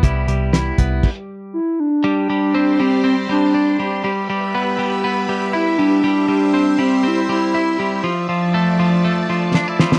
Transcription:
Already playing: clean electric guitar B3
0.03 picked electric bass C2, clean electric guitar G3 E4, kick, closed hi-hat
0.27 picked electric bass C2, clean electric guitar G3, closed hi-hat
0.53 clean electric guitar E4, snare, closed hi-hat
0.78 picked electric bass C2, clean electric guitar B3, kick, closed hi-hat
1.03 kick, crash
1.53 soft synth lead E4
1.80 soft synth lead D4
2.04 clean electric guitar G3, string machine G4 C5 D5 C6
2.30 clean electric guitar G3
2.54 clean electric guitar C4
2.80 clean electric guitar G3, soft synth lead C4
3.04 soft synth lead C4, clean electric guitar C4
3.29 clean electric guitar G3, soft synth lead D4
3.54 clean electric guitar D4
3.80 clean electric guitar G3
4.04 clean electric guitar G3, string machine G4 B4 E5 B5
4.30 clean electric guitar G3
4.55 clean electric guitar B3
4.79 clean electric guitar G3
5.04 clean electric guitar B3
5.29 clean electric guitar G3
5.53 clean electric guitar E4, soft synth lead E4
5.78 clean electric guitar G3, soft synth lead D4
6.03 clean electric guitar G3, string machine C5 C6
6.28 clean electric guitar G3
6.54 clean electric guitar C4
6.79 clean electric guitar G3, soft synth lead C4
7.03 clean electric guitar C4, soft synth lead E4
7.29 clean electric guitar G3, soft synth lead E4
7.54 clean electric guitar E4
7.79 clean electric guitar G3
8.03 string machine F3 D5 A5, clean electric guitar F3
8.29 clean electric guitar F3
8.54 clean electric guitar A3
8.79 clean electric guitar F3
9.04 clean electric guitar A3
9.30 clean electric guitar F3
9.54 clean electric guitar D4, snare
9.68 clean electric guitar E4
9.79 clean electric guitar F3, snare
9.92 snare

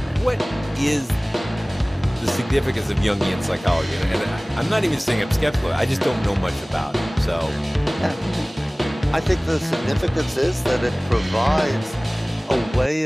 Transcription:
Already playing: picked electric bass E1
0.16 kick, closed hi-hat
0.27 picked electric bass G#1
0.40 snare, closed hi-hat
0.50 picked electric bass G#1
0.63 closed hi-hat
0.75 closed hi-hat
0.86 picked electric bass A1, closed hi-hat
1.10 picked electric bass A1, kick, closed hi-hat
1.23 closed hi-hat
1.34 snare, closed hi-hat
1.44 picked electric bass A1
1.57 closed hi-hat
1.67 picked electric bass F#1, closed hi-hat
1.80 picked electric bass F#1, kick, closed hi-hat
2.03 picked electric bass B1, kick, closed hi-hat
2.16 closed hi-hat
2.26 picked electric bass F#2, snare, closed hi-hat
2.50 picked electric bass F#1, kick, closed hi-hat
2.62 closed hi-hat
2.74 closed hi-hat
2.85 picked electric bass C#2
2.97 kick, closed hi-hat
3.09 closed hi-hat
3.20 picked electric bass F#1, snare, closed hi-hat
3.43 picked electric bass F#1, closed hi-hat
3.56 closed hi-hat
3.67 picked electric bass F#1, kick, crash
3.79 closed hi-hat
3.91 closed hi-hat
4.03 picked electric bass F#2, kick
4.14 snare, closed hi-hat
4.26 picked electric bass A1, closed hi-hat
4.38 closed hi-hat
4.49 picked electric bass C#2, snare, closed hi-hat
4.61 picked electric bass A1, closed hi-hat
4.73 closed hi-hat
4.84 picked electric bass A1, closed hi-hat
4.97 closed hi-hat
5.07 picked electric bass A1, snare, closed hi-hat
5.31 picked electric bass G#1, kick, closed hi-hat
5.54 picked electric bass F#1, kick, closed hi-hat
5.78 closed hi-hat
5.89 picked electric bass F#2
6.01 snare, closed hi-hat
6.11 picked electric bass A1, closed hi-hat
6.24 kick, closed hi-hat
6.36 picked electric bass C#2, kick
6.48 closed hi-hat
6.60 closed hi-hat
6.71 picked electric bass F#1, closed hi-hat
6.94 picked electric bass A1, snare, closed hi-hat
7.17 picked electric bass D2, kick, closed hi-hat
7.29 closed hi-hat
7.40 picked electric bass D2, closed hi-hat
7.53 closed hi-hat
7.64 closed hi-hat
7.75 picked electric bass D3, kick
7.87 snare, closed hi-hat
7.98 picked electric bass F#2, closed hi-hat
8.10 closed hi-hat
8.21 picked electric bass A1, snare, closed hi-hat
8.33 closed hi-hat
8.45 closed hi-hat
8.57 picked electric bass D2, closed hi-hat
8.68 closed hi-hat
8.79 picked electric bass D2, snare, closed hi-hat
9.03 picked electric bass D3, kick, closed hi-hat
9.26 picked electric bass E2, kick, closed hi-hat
9.50 closed hi-hat
9.61 picked electric bass E3
9.73 snare, closed hi-hat
9.84 picked electric bass G#2, closed hi-hat
9.96 kick, closed hi-hat
10.08 picked electric bass B1, kick
10.19 closed hi-hat
10.31 closed hi-hat
10.42 picked electric bass B1, closed hi-hat
10.65 picked electric bass G#1, snare, closed hi-hat
10.89 picked electric bass F#1, closed hi-hat
11.00 closed hi-hat
11.12 picked electric bass F#2, kick, crash
11.23 closed hi-hat
11.35 closed hi-hat
11.46 picked electric bass F#3, kick
11.58 snare, closed hi-hat
11.70 picked electric bass A2, closed hi-hat
11.81 closed hi-hat
11.93 picked electric bass A#1, closed hi-hat
12.05 picked electric bass A1, closed hi-hat
12.16 closed hi-hat
12.27 picked electric bass A1, closed hi-hat
12.39 closed hi-hat
12.51 picked electric bass A1, snare, closed hi-hat
12.74 picked electric bass A2, kick, closed hi-hat

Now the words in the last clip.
what is the significance of Jungian psychology. And, and I'm not even saying I'm skeptical. I just don't know much about it. So, yeah. Mm-hmm. I think the significance is that it provides a way